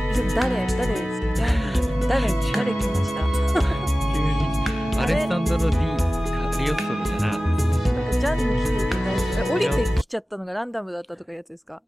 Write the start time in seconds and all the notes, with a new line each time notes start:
Already playing: F#1 B2 B3 A4 D#5 B5
0.15 D#4, kick, cabasa
0.29 cabasa
0.42 F#3, finger snap, kick, cabasa
0.68 A4, kick, cabasa
0.82 F#1, cabasa
0.95 D#4, cabasa
1.22 A1 A4
1.34 A1, cabasa
1.48 C#2 C#3 B4 E5 C#6, kick, cabasa
1.74 C#2 B3, kick, cabasa
1.82 cabasa
1.88 G#1
2.01 B4, cabasa
2.28 E4, cabasa
2.42 cabasa
2.54 G#3, finger snap, cabasa
2.80 B4, kick, cabasa
2.94 F#2, cabasa
3.07 E4, cabasa
3.21 C#2
3.33 C#2 B4, cabasa
3.48 cabasa
3.60 C#2 C#3 A3 G#5, kick, cabasa
3.87 C#2 C#4, cabasa
4.00 G#1, cabasa
4.13 G#4, cabasa
4.40 E4, kick
4.54 cabasa
4.66 A3, finger snap, kick, cabasa
4.92 G#4, kick, cabasa
5.06 G#1, cabasa
5.19 E4, cabasa
5.46 B1 G#4, cabasa
5.59 B1, cabasa
5.71 E2 E3 G#4 B4 B5 D#6, kick, cabasa
5.99 E2 B3, kick, cabasa
6.12 E1, cabasa
6.25 G#4, cabasa
6.52 D#4, cabasa
6.66 cabasa
6.78 G#3, finger snap, cabasa
7.05 G#4, kick, cabasa
7.19 G#2, cabasa
7.32 D#4, cabasa
7.45 E2
7.58 E2 G#4, mid tom, cabasa
7.72 mid tom, cabasa
7.84 B1 B2 A4 D#5 B5, kick, mid tom, cabasa
8.11 B1 B3, cabasa
8.25 F#1, cabasa
8.38 A4, cabasa
8.52 mid tom
8.65 D#4, kick, cabasa
8.79 cabasa
8.92 F#3, finger snap, kick, cabasa
9.18 A4, kick, cabasa
9.31 F#1, cabasa
9.45 D#4, cabasa
9.71 A1 A4, cabasa
9.85 A1, cabasa
9.97 C#2 C#3 E5, kick, cabasa